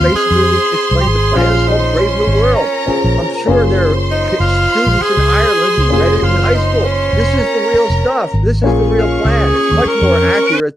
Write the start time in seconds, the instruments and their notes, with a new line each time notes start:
Already playing: grand piano C4 C#4 F4 G#4, tenor saxophone F4, violin section C5 C6
0.00 fingered electric bass D#2
0.14 tenor saxophone G#4, muted fingered electric bass stroke
0.31 fingered electric bass F2
0.91 fingered electric bass C2
1.01 tenor saxophone G4
1.05 fingered electric bass G#1, tenor saxophone G#4
1.34 fingered electric bass A#1, grand piano C#4 F4 C5, tenor saxophone F4
1.38 grand piano G#4
1.68 tenor saxophone D#4
1.98 tenor saxophone C#4
2.27 fingered electric bass G#1
2.56 violin section A#4 A#5
2.86 grand piano C#4 F4 G#4 C5, muted fingered electric bass stroke
3.04 fingered electric bass A#1
3.46 fingered electric bass F#1, grand piano A#3 C#4 F4, violin section C5 C6
3.51 grand piano G#4
4.11 tenor saxophone D#4
4.40 fingered electric bass F#1, tenor saxophone F4
4.87 fingered electric bass A#1
5.00 tenor saxophone G#4, muted fingered electric bass stroke
5.17 fingered electric bass C#2
5.78 fingered electric bass C#2
5.89 fingered electric bass F1, grand piano A#3 C#4 F4
5.93 tenor saxophone G#4, grand piano G#4
6.22 fingered electric bass F#1, tenor saxophone F4
6.54 tenor saxophone D#4
6.84 tenor saxophone C#4
7.13 fingered electric bass F1
7.43 violin section A#4 A#5
7.74 muted fingered electric bass stroke
7.90 fingered electric bass F1
8.34 fingered electric bass G#1
8.62 fingered electric bass A#1, grand piano A#3 C#4 F4, violin section C#4 C#6
8.67 grand piano G#4
8.98 tenor saxophone F4
9.25 fingered electric bass C#2, tenor saxophone G#4
9.71 fingered electric bass D#2
9.85 tenor saxophone A#4, muted fingered electric bass stroke
10.02 fingered electric bass F2
10.47 tenor saxophone C5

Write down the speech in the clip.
basically explained the planet. It's called Brave New World. I'm sure there are students in Ireland who read it in high school. This is the real stuff. This is the real plan. It's much more accurate